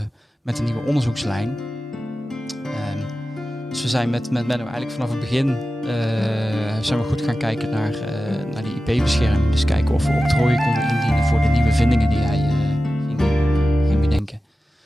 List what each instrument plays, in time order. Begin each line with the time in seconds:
0.52 steel-string acoustic guitar D3 C5
0.87 steel-string acoustic guitar C4
1.23 steel-string acoustic guitar F4
1.58 steel-string acoustic guitar C4
1.93 steel-string acoustic guitar A3
2.30 steel-string acoustic guitar C4
2.65 steel-string acoustic guitar D3 C5
3.01 steel-string acoustic guitar C4
3.36 steel-string acoustic guitar F4
3.71 steel-string acoustic guitar C4
4.05 steel-string acoustic guitar A3
4.41 steel-string acoustic guitar C4
4.76 steel-string acoustic guitar D3 A#4
5.13 steel-string acoustic guitar D4
5.48 steel-string acoustic guitar F4
5.83 steel-string acoustic guitar D4
6.18 steel-string acoustic guitar G3
6.52 steel-string acoustic guitar D4
6.87 steel-string acoustic guitar D3 A#4
7.23 steel-string acoustic guitar D4
7.57 steel-string acoustic guitar F4
7.93 steel-string acoustic guitar D4
8.28 steel-string acoustic guitar G3
8.64 steel-string acoustic guitar D4
8.97 fingered electric bass D2, steel-string acoustic guitar D3 A3 C4 F4
9.01 steel-string acoustic guitar C5
9.34 steel-string acoustic guitar C4
9.68 steel-string acoustic guitar A3
10.03 fingered electric bass D3, steel-string acoustic guitar F4, flute F5
10.22 flute F5 G5
10.39 steel-string acoustic guitar C4, flute E5 F5
10.58 flute A5
10.73 steel-string acoustic guitar A3, flute G5
11.08 fingered electric bass D2, steel-string acoustic guitar D3, flute F5
11.43 steel-string acoustic guitar C4
11.78 steel-string acoustic guitar A3
12.13 fingered electric bass D3, steel-string acoustic guitar F4
12.51 steel-string acoustic guitar C4
12.85 steel-string acoustic guitar A3
13.19 fingered electric bass D2, steel-string acoustic guitar D3 G3 D4 F4 A#4
13.55 steel-string acoustic guitar D4
13.90 steel-string acoustic guitar G3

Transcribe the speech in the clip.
met een nieuwe onderzoekslijn. Dus we zijn met, met Menno eigenlijk vanaf het begin zijn we goed gaan kijken naar, uh, naar die IP-bescherming. Dus kijken of we octrooien konden indienen voor de nieuwe vindingen die hij uh, ging, ging, ging bedenken.